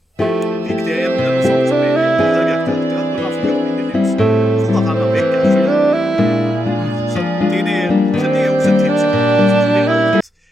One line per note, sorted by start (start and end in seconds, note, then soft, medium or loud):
0.18 1.16 F3 medium
0.18 2.16 A3 medium
0.18 0.65 A3 medium
0.18 0.67 A3 medium
0.18 0.65 E4 soft
0.18 2.16 G4 medium
0.18 0.66 G4 medium
0.18 2.16 E5 medium
0.69 1.40 A3 soft
0.69 1.40 E4 medium
0.69 1.40 G4 medium
0.97 1.73 C4 medium
1.18 2.16 C3 medium
1.44 2.14 A3 medium
1.44 2.15 E4 medium
1.44 2.15 G4 medium
1.71 1.98 D4 medium
1.96 2.70 E4 medium
2.18 3.15 E3 medium
2.18 4.15 C4 medium
2.18 2.50 C4 medium
2.18 2.51 D4 medium
2.18 4.15 E4 medium
2.18 4.15 G#4 medium
2.18 2.51 G#4 medium
2.18 4.15 D5 medium
2.67 3.38 C4 medium
2.67 3.38 D4 medium
2.67 3.39 G#4 soft
3.18 3.93 E3 medium
3.43 3.88 C4 medium
3.43 3.89 D4 medium
3.43 3.89 G#4 medium
3.93 4.63 G3 medium
3.93 4.64 C4 medium
3.93 4.64 E4 medium
4.17 5.15 A2 medium
4.17 6.14 A3 medium
4.17 4.65 A3 medium
4.17 6.14 G4 medium
4.17 6.14 C5 medium
4.68 5.17 G3 medium
4.68 5.17 C4 medium
4.68 5.17 E4 medium
4.95 5.69 C4 medium
5.18 6.14 E3 medium
5.43 6.13 G3 medium
5.43 6.13 C4 medium
5.43 6.13 E4 medium
5.68 5.95 D4 medium
5.93 6.67 E4 medium
6.17 7.14 A#2 medium
6.17 6.49 G#3 soft
6.17 8.13 A#3 medium
6.17 6.49 D4 medium
6.17 8.13 G#4 medium
6.17 8.12 D5 medium
6.66 7.36 G#3 soft
6.66 7.36 D4 soft
6.66 7.37 F4 medium
7.15 8.12 F3 medium
7.40 7.86 G#3 soft
7.40 7.86 D4 soft
7.40 7.86 F4 medium
7.89 8.60 G3 medium
7.89 8.60 A#3 medium
7.89 8.60 D4 medium
8.13 9.11 D#3 medium
8.13 8.86 C4 medium
8.13 10.21 G4 medium
8.13 10.11 D5 medium
8.13 10.10 G5 medium
8.64 9.35 G3 medium
8.64 9.35 A#3 soft
8.64 9.35 D4 medium
8.89 9.89 D4 medium
9.13 10.10 A#2 medium
9.38 10.09 G3 medium
9.38 10.09 A#3 medium
9.38 10.09 D4 medium
9.88 10.21 E4 medium
10.13 10.21 G3 medium
10.13 10.21 A#3 medium
10.13 10.21 A#3 soft
10.13 10.21 F4 medium
10.13 10.21 A4 medium
10.13 10.21 F5 medium